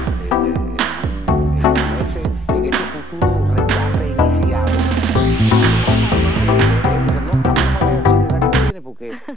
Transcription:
Already playing: fingered electric bass C2
0.07 kick
0.31 synth pluck B3 C4 E4 G4
0.56 kick
0.79 snare, clap
1.04 kick
1.28 fingered electric bass D2, synth pluck A3 C4 D4 F#4, kick, swell
1.64 synth pluck A3 C4 D4 F#4
1.76 snare, clap
2.01 kick
2.25 kick
2.49 synth pluck A3 C4 D4 F#4, kick
2.73 snare, clap
3.22 fingered electric bass G1, synth pluck G3 B3 D4 F#4, kick
3.58 synth pluck G3 B3 D4 A4, kick
3.69 snare, clap
3.94 kick
4.19 fingered electric bass E1, synth pluck G#3 B3 D4 E4
4.43 kick
4.67 snare
4.73 snare
4.79 snare
4.85 snare
4.91 snare
4.97 snare
5.03 snare
5.09 snare
5.15 fingered electric bass A1, synth pluck A3 C4 E4 G4, kick, closed hi-hat, crash, downlifter
5.39 fingered electric bass A2, closed hi-hat
5.51 fingered electric bass A2, synth pluck A3 C4 E4 F#4
5.63 fingered electric bass A1, snare, clap, closed hi-hat
5.87 fingered electric bass A2, synth pluck A3 C4 E4 G4, kick, closed hi-hat
6.12 fingered electric bass E2, synth pluck A3 C4 E4 G4, kick, closed hi-hat
6.36 fingered electric bass A2, kick, closed hi-hat
6.48 synth pluck A3 C4 E4 G4, closed hi-hat
6.60 fingered electric bass A1, snare, clap, closed hi-hat
6.84 fingered electric bass C3, synth pluck B3 C4 E4 G4, kick, closed hi-hat
7.09 kick, closed hi-hat
7.33 fingered electric bass C3, closed hi-hat
7.45 synth pluck B3 C4 E4 G4, kick
7.57 fingered electric bass C2, snare, clap, closed hi-hat
7.81 fingered electric bass C3, synth pluck B3 C4 E4 G4, kick, closed hi-hat
8.05 fingered electric bass G1, synth pluck B3 C4 E4 G4, closed hi-hat
8.30 fingered electric bass C3, kick, closed hi-hat
8.41 synth pluck B3 C4 E4 A4, closed hi-hat
8.53 fingered electric bass C2, snare, clap, closed hi-hat

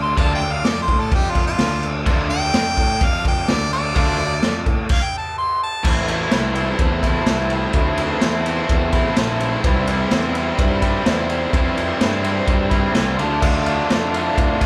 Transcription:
Already playing: picked electric bass D2, transistor combo organ A4 D5 F5
0.02 harmonica C6
0.17 picked electric bass D2, overdriven electric guitar D3 A3 D4 F4, harmonica A5, kick, crash
0.34 harmonica G5
0.41 crash
0.51 harmonica F5
0.64 picked electric bass F2, harmonica D5, snare, crash
0.82 harmonica C5
0.88 picked electric bass A2, kick, crash
0.99 harmonica A4
1.12 picked electric bass F2, harmonica G4, kick, crash
1.30 harmonica F4
1.35 kick, snare, crash
1.47 harmonica F4
1.59 picked electric bass D2, snare, crash
1.83 crash
2.06 picked electric bass D2, overdriven electric guitar D3 A3 D4 F4, transistor combo organ A4 D5 F5, kick, crash
2.30 harmonica G5, crash
2.54 picked electric bass F2, snare, crash
2.77 picked electric bass A2, kick, crash
3.01 picked electric bass F2, kick, crash
3.05 harmonica F5
3.25 harmonica G5, kick, crash
3.48 picked electric bass D2, harmonica D5, snare, crash
3.73 harmonica D5, crash
3.96 picked electric bass D2, overdriven electric guitar D3 A3 D4 F4, kick, crash
4.19 crash
4.43 picked electric bass F2, snare, crash
4.66 picked electric bass A2, kick, crash
4.89 harmonica F5, kick, crash
5.03 harmonica G5
5.17 harmonica A5
5.38 harmonica C6
5.63 harmonica A5
5.83 picked electric bass A1, overdriven electric guitar A2 E3 A3 C4 E4, transistor combo organ A4 C5 E5, kick, crash
6.07 overdriven electric guitar A3 C4 E4, ride
6.31 picked electric bass C2, overdriven electric guitar E3 A3 C4 E4, snare, ride
6.54 overdriven electric guitar A3 C4 E4, ride
6.79 picked electric bass E2, kick, ride
7.03 overdriven electric guitar A3 C4 E4, kick, ride
7.26 picked electric bass C2, overdriven electric guitar A2 E3 A3 C4 E4, snare, ride
7.50 ride
7.73 picked electric bass D2, overdriven electric guitar A2 E3 A3 C4, kick, ride
7.77 overdriven electric guitar E4
7.97 overdriven electric guitar A3 C4 E4, ride
8.21 picked electric bass E2, overdriven electric guitar E3 A3 C4 E4, snare, ride
8.45 overdriven electric guitar A3 C4 E4, ride
8.69 picked electric bass E2, kick, ride
8.92 overdriven electric guitar A3 C4 E4, kick, ride
9.16 picked electric bass A#1, overdriven electric guitar A2 E3 A3 C4 E4, snare, ride
9.40 ride
9.61 picked electric bass C2, overdriven electric guitar C3 E3, transistor combo organ G4 C5 E5, kick, ride
9.66 overdriven electric guitar G3 C4 E4
9.87 overdriven electric guitar G3 C4 E4, ride
10.11 picked electric bass E2, overdriven electric guitar E3 G3 C4 E4, snare, ride
10.35 overdriven electric guitar G3 C4 E4, ride
10.59 picked electric bass G2, kick, ride
10.82 overdriven electric guitar G3 C4 E4, kick, ride
11.05 picked electric bass E2, overdriven electric guitar C3 E3 G3 C4 E4, snare, ride
11.30 ride
11.52 picked electric bass F2, overdriven electric guitar C3 E3 G3 C4 E4, kick, ride
11.76 overdriven electric guitar G3 C4 E4, ride
12.00 picked electric bass G2, overdriven electric guitar E3 G3 C4 E4, snare, ride
12.23 overdriven electric guitar G3 C4 E4, ride
12.48 picked electric bass G2, kick, ride
12.70 overdriven electric guitar G3 C4 E4, kick, ride
12.93 picked electric bass C2, overdriven electric guitar C3 E3 G3 C4 E4, snare, ride
13.17 picked electric bass D2, overdriven electric guitar D3 A3 D4 F4, transistor combo organ A4 D5 F5, ride
13.41 picked electric bass D2, overdriven electric guitar D3 A3 D4 F4, kick, crash
13.66 overdriven electric guitar A3 D4 F4, ride
13.89 picked electric bass F2, overdriven electric guitar D3 A3 D4 F4, snare, ride
14.13 overdriven electric guitar A3 D4 F4, ride
14.38 picked electric bass A2, kick, ride
14.60 overdriven electric guitar D4 F4, kick, ride

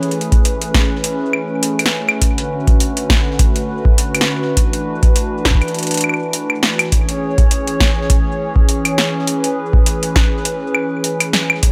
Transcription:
Already playing: analog synth pad E3 A3 C#4 G#4 B4
0.03 closed hi-hat
0.11 closed hi-hat
0.21 closed hi-hat
0.32 kick, closed hi-hat
0.45 closed hi-hat
0.62 closed hi-hat
0.74 kick, snare
1.04 closed hi-hat
1.33 claves
1.63 closed hi-hat
1.79 closed hi-hat, claves
1.86 snare
2.09 claves
2.22 analog synth pad D3 F#4 B4, kick, closed hi-hat
2.38 closed hi-hat
2.67 kick, closed hi-hat
2.80 closed hi-hat
2.97 closed hi-hat
3.10 kick, snare
3.39 kick, closed hi-hat
3.56 closed hi-hat
3.85 kick
3.98 closed hi-hat
4.15 closed hi-hat, claves
4.21 snare
4.57 analog synth pad E3 D4, kick, closed hi-hat
4.73 closed hi-hat
5.03 kick, closed hi-hat
5.16 closed hi-hat
5.45 kick, snare
5.51 kick
5.55 kick
5.62 closed hi-hat, claves
5.68 closed hi-hat
5.74 closed hi-hat
5.79 closed hi-hat
5.83 closed hi-hat
5.87 closed hi-hat
5.91 closed hi-hat
5.94 closed hi-hat
5.97 closed hi-hat
6.01 closed hi-hat, claves
6.09 claves
6.14 claves
6.33 closed hi-hat
6.50 claves
6.63 snare
6.79 closed hi-hat, claves
6.92 analog synth pad C#4 G#4 C#5, kick, closed hi-hat
7.09 closed hi-hat
7.38 kick, closed hi-hat
7.51 closed hi-hat
7.67 closed hi-hat
7.80 kick, snare
8.10 kick, closed hi-hat
8.56 kick
8.69 closed hi-hat
8.85 closed hi-hat, claves
8.98 snare
9.27 analog synth pad B4, closed hi-hat
9.44 closed hi-hat
9.73 kick
9.86 closed hi-hat
10.03 closed hi-hat
10.16 kick, snare
10.45 closed hi-hat
10.75 claves
11.04 closed hi-hat
11.20 closed hi-hat, claves
11.33 snare
11.50 claves
11.63 analog synth pad F#3 B3 D4 A4 C#5, kick, closed hi-hat

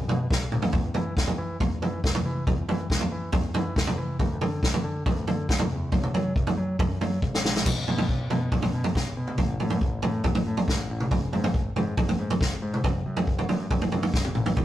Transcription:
0.08 picked electric bass B2, floor tom
0.30 picked electric bass B1, kick, snare
0.52 picked electric bass D2, mid tom
0.62 floor tom
0.73 picked electric bass E2, kick, floor tom
0.94 picked electric bass E3, floor tom
1.17 picked electric bass E2, kick, snare
1.27 floor tom
1.38 picked electric bass E3
1.60 picked electric bass E2, kick, floor tom
1.82 picked electric bass E3, floor tom
2.04 picked electric bass E2, kick, snare
2.15 floor tom, mid tom
2.25 picked electric bass E3
2.47 picked electric bass E2, kick, floor tom
2.68 picked electric bass E3, floor tom
2.90 picked electric bass E2, kick, snare
3.01 floor tom
3.12 picked electric bass E3
3.32 picked electric bass E2, kick, floor tom
3.54 picked electric bass E3, floor tom
3.76 picked electric bass E2, kick, snare
3.87 floor tom, mid tom
3.98 picked electric bass E3
4.19 picked electric bass D2, kick, floor tom
4.41 picked electric bass D3, floor tom
4.63 picked electric bass D2, kick, snare
4.74 floor tom
4.84 picked electric bass D3
5.06 picked electric bass D2, kick, floor tom
5.27 picked electric bass D3, floor tom
5.49 picked electric bass D2, kick, snare
5.59 floor tom, mid tom
5.72 picked electric bass E2
5.92 picked electric bass F#2, kick, floor tom
6.03 mid tom
6.14 picked electric bass F#3, floor tom
6.36 picked electric bass F#2, kick
6.47 floor tom
6.58 picked electric bass F#3
6.79 picked electric bass F#2, kick, floor tom
7.01 picked electric bass F#3, floor tom
7.22 picked electric bass G#1, kick
7.34 snare
7.45 picked electric bass A#1, snare
7.56 snare
7.66 picked electric bass B1, kick, floor tom, crash
7.88 picked electric bass B2, floor tom
7.98 floor tom
8.09 picked electric bass B1, kick
8.30 picked electric bass B2, floor tom
8.52 picked electric bass B1, kick, floor tom
8.62 floor tom
8.74 picked electric bass B2
8.84 floor tom
8.95 picked electric bass B1, kick, snare
9.17 picked electric bass B2
9.27 mid tom
9.38 picked electric bass A1, kick, floor tom
9.60 picked electric bass A2, floor tom
9.70 floor tom
9.81 picked electric bass A1, kick
10.02 picked electric bass A2, floor tom
10.24 picked electric bass A1, kick, floor tom
10.35 floor tom
10.47 picked electric bass A2
10.57 floor tom
10.68 picked electric bass A1, kick, snare
10.90 picked electric bass A1
11.00 mid tom
11.11 picked electric bass G#1, kick, floor tom
11.32 picked electric bass G#2, floor tom
11.44 floor tom
11.54 picked electric bass G#1, kick
11.76 picked electric bass G#2, floor tom
11.97 picked electric bass G#1, kick, floor tom
12.09 floor tom
12.19 picked electric bass G#2
12.30 floor tom
12.41 picked electric bass G#1, kick, snare
12.62 picked electric bass G#2
12.74 mid tom
12.84 picked electric bass F#1, kick, floor tom
13.06 picked electric bass F#2
13.17 floor tom
13.27 picked electric bass F#1, kick
13.39 floor tom
13.49 picked electric bass F#2, floor tom
13.71 picked electric bass F#1, kick, floor tom
13.82 floor tom
13.92 picked electric bass F#2, floor tom
14.03 floor tom
14.13 picked electric bass F#1, kick, snare
14.25 high tom
14.35 picked electric bass A1, mid tom
14.46 floor tom
14.57 picked electric bass B1, kick, floor tom

